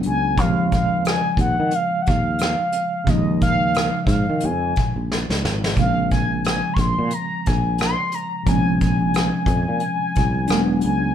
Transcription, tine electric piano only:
0.00 0.38 F#3 soft
0.00 0.39 G#3 soft
0.00 0.39 B3 medium
0.00 0.37 D4 medium
0.35 3.02 C#3 medium
0.35 3.03 F3 medium
0.41 0.46 G3 soft
0.41 3.06 C4 medium
0.47 3.08 G#3 medium
3.04 5.71 C#3 medium
3.04 5.73 F3 medium
3.10 5.74 G#3 medium
3.10 5.76 D#4 medium
5.74 5.83 C3 soft
5.74 8.42 F3 medium
5.79 8.44 C#3 medium
5.79 8.44 G#3 medium
5.79 8.45 C4 medium
8.43 8.52 C3 soft
8.43 10.45 F3 medium
8.49 10.46 G#3 soft
8.49 10.47 C4 medium
8.49 10.46 C#4 medium
10.48 11.15 F#3 medium
10.48 11.15 G#3 medium
10.48 11.15 D4 medium
10.52 10.58 A#3 medium
10.59 11.15 B3 medium

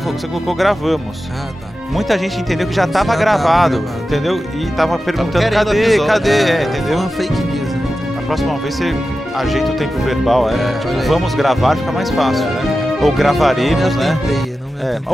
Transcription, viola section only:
0.08 0.26 D4 medium
0.26 0.62 E4 medium
0.63 0.81 C#4 medium
0.81 1.37 C4 medium
1.93 2.43 A#4 medium
2.47 3.00 G4 medium
3.01 3.55 F4 medium
3.55 4.08 G#4 medium
4.09 4.63 C5 medium
4.63 5.15 D#5 medium
5.16 5.69 A#4 medium
5.71 6.23 C#5 medium
6.24 7.29 C5 medium
7.32 7.84 A#4 medium
7.84 8.37 C#5 medium
8.38 9.42 A#4 medium
9.44 9.97 G#4 medium
9.98 10.05 G#4 medium
10.15 10.32 G4 medium
10.33 10.51 G#4 medium
10.50 11.57 A#4 loud
11.57 12.09 C5 loud
12.10 12.64 G#4 medium
12.63 13.68 C5 loud
13.70 14.23 C#5 loud
14.23 14.45 A#4 loud

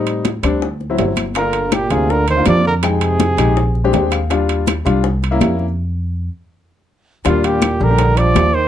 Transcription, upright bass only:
0.00 0.38 A2 medium
0.43 0.95 D2 medium
0.99 1.85 G1 medium
1.90 2.42 D2 medium
2.46 3.33 F2 medium
3.37 3.89 A#1 medium
3.93 4.80 D#2 medium
4.86 5.37 C2 medium
5.41 6.27 F2 medium
7.25 7.77 D#2 medium
7.81 8.32 A#1 medium
8.35 8.68 D#2 medium

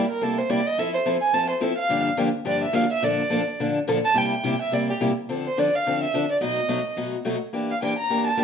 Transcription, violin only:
0.10 0.24 A#4 medium
0.22 0.40 A4 medium
0.38 0.52 C5 medium
0.50 0.68 D5 medium
0.66 0.80 D#5 loud
0.79 0.93 E5 medium
0.94 1.01 C5 medium
1.21 1.35 G#5 medium
1.34 1.49 A5 loud
1.50 1.64 C5 soft
1.63 1.78 E5 medium
1.79 2.04 F5 loud
2.46 2.61 D5 medium
2.64 2.76 E5 medium
2.75 2.91 F5 medium
2.92 3.06 E5 loud
3.04 3.59 D5 medium
4.05 4.19 A5 loud
4.17 4.61 G5 medium
4.62 4.75 E5 medium
4.74 4.89 D5 medium
4.90 4.96 G4 medium
5.47 5.61 C5 medium
5.59 5.77 D5 medium
5.75 6.02 F5 loud
6.04 6.28 E5 medium
6.31 6.41 D5 medium
6.44 6.95 D#5 medium
7.70 7.81 F5 medium
7.83 7.98 G5 medium
7.99 8.25 A#5 medium
8.27 8.44 A5 medium

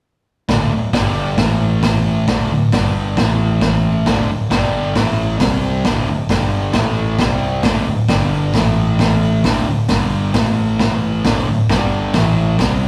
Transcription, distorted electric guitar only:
0.49 0.71 D2 loud
0.49 0.71 A2 loud
0.49 0.72 D3 loud
0.72 0.93 D2 medium
0.72 0.90 A2 medium
0.93 1.38 G2 loud
0.93 1.38 D3 loud
0.93 1.39 G3 loud
1.38 2.27 A2 loud
1.38 2.28 E3 medium
1.38 2.28 A3 loud
2.28 2.50 D2 medium
2.28 2.50 A2 loud
2.28 2.50 D3 loud
2.52 2.69 D2 medium
2.52 2.69 A2 medium
2.73 3.17 G2 medium
2.73 3.18 D3 medium
2.73 3.18 G3 loud
3.18 4.06 A2 medium
3.18 4.07 E3 loud
3.18 4.07 A3 loud
4.08 4.29 D2 loud
4.08 4.29 A2 medium
4.08 4.30 D3 loud
4.30 4.50 D2 medium
4.30 4.48 A2 medium
4.50 4.95 G2 loud
4.50 4.96 D3 loud
4.50 4.96 G3 loud
4.96 5.41 A2 medium
4.96 5.42 E3 loud
4.96 5.42 A3 loud
5.41 5.85 C3 loud
5.41 5.86 G3 loud
5.41 5.86 C4 loud
5.85 6.08 D2 loud
5.85 6.07 A2 loud
5.85 6.08 D3 loud
6.09 6.27 D2 medium
6.09 6.27 A2 medium
6.30 6.74 G2 loud
6.30 6.75 D3 loud
6.30 6.75 G3 loud
6.75 7.19 A2 medium
6.75 7.20 E3 loud
6.75 7.20 A3 loud
7.20 7.63 C3 medium
7.20 7.65 G3 medium
7.20 7.65 C4 loud
7.64 7.86 D2 loud
7.64 7.86 A2 loud
7.64 7.88 D3 loud
7.87 8.06 D2 medium
7.87 8.06 A2 medium
8.09 8.53 G2 loud
8.09 8.54 D3 loud
8.09 8.55 G3 loud
8.54 9.44 A2 medium
8.54 9.44 E3 loud
8.54 9.45 A3 loud
9.44 9.67 D2 loud
9.44 9.67 A2 loud
9.44 9.67 D3 loud
9.69 9.86 D2 medium
9.69 9.86 A2 medium
9.89 10.35 G2 medium
9.89 10.36 D3 loud
9.89 10.36 G3 loud
10.35 11.24 A2 medium
10.35 11.24 E3 loud
10.35 11.25 A3 loud
11.25 11.47 D2 loud
11.25 11.47 A2 loud
11.25 11.47 D3 loud
11.49 11.66 D2 medium
11.49 11.66 A2 medium
11.70 12.14 G2 medium
11.70 12.15 D3 loud
11.70 12.15 G3 loud
12.15 12.60 A2 medium
12.15 12.60 E3 loud
12.15 12.62 A3 medium
12.60 12.87 C3 medium
12.60 12.87 G3 loud
12.60 12.87 C4 medium

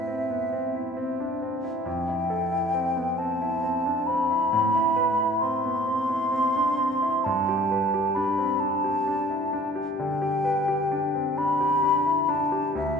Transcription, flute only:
0.00 1.41 E5 medium
1.85 3.20 G5 medium
3.18 4.08 A5 medium
4.07 5.39 B5 medium
5.40 7.26 C6 medium
7.24 8.16 A5 medium
8.15 8.61 B5 medium
8.60 9.70 A5 medium
9.98 11.39 G5 medium
11.38 12.31 B5 medium
12.30 12.75 A5 medium
12.76 13.00 E5 medium

